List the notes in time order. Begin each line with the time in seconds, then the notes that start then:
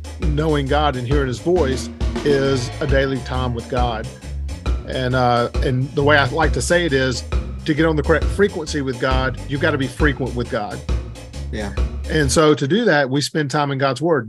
Already playing: D#2
0.04 closed hi-hat
0.22 C2, kick, cross-stick, closed hi-hat
0.49 closed hi-hat
0.66 C#2, closed hi-hat
0.93 A#1, closed hi-hat
1.11 G#1, kick, cross-stick, closed hi-hat
1.37 closed hi-hat
1.56 D#2, snare
1.71 snare
2.00 G1, kick, snare
2.16 snare
2.30 snare
2.45 G#1, crash
2.72 A#1, closed hi-hat
2.89 C2, kick, cross-stick, closed hi-hat
3.15 C#2, closed hi-hat
3.33 D#2, closed hi-hat
3.59 closed hi-hat
3.77 C2, kick, cross-stick, closed hi-hat
4.04 closed hi-hat
4.22 C#2, closed hi-hat
4.49 F2, closed hi-hat
4.66 C#2, kick, cross-stick, closed hi-hat
4.92 closed hi-hat
5.11 D#2, closed hi-hat
5.36 closed hi-hat
5.54 A#1, kick, cross-stick, closed hi-hat
5.81 open hi-hat
5.99 G#1, closed hi-hat
6.25 C2, closed hi-hat
6.43 C#2, kick, cross-stick, closed hi-hat
6.70 C2, closed hi-hat
6.88 D#2, closed hi-hat
7.14 closed hi-hat
7.32 C2, kick, cross-stick, closed hi-hat
7.59 open hi-hat
7.77 C#2, closed hi-hat
8.04 D#2, closed hi-hat
8.22 F2, kick, cross-stick, closed hi-hat
8.48 closed hi-hat
8.66 D#2, closed hi-hat
8.93 closed hi-hat
9.11 G1, kick, cross-stick, closed hi-hat
9.37 closed hi-hat
9.55 G#1, closed hi-hat
9.82 A#1, closed hi-hat
10.00 C2, kick, cross-stick, closed hi-hat
10.26 closed hi-hat
10.45 D#2, closed hi-hat
10.71 closed hi-hat
10.89 A#1, kick, cross-stick, closed hi-hat
11.15 closed hi-hat
11.33 C#2, closed hi-hat
11.59 C2, closed hi-hat
11.77 C#2, kick, cross-stick, closed hi-hat
12.04 closed hi-hat
12.22 D#2, closed hi-hat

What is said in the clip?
knowing God and hearing His voice is a daily time with God. And uh, and the way I like to say it is to get on the correct frequency with God, you've got to be frequent with God. Yeah. And so to do that, we spend time in God's word.